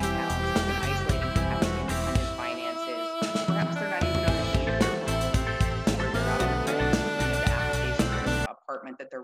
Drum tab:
CC |----------------|x---------------|x---------------|----------------|
HH |x-x-x-x-x-x-x-o-|----------------|--x-x-xxx-x-x-o-|x-x-x-xxx-x-x-o-|
SD |----o-------o---|--------oo------|----o-------o---|----o-------o---|
T1 |----------------|----------oo----|----------------|----------------|
FT |----------------|--------------oo|----------------|----------------|
BD |--------o-o-----|o---------------|o-o-----o-o-----|--------o-------|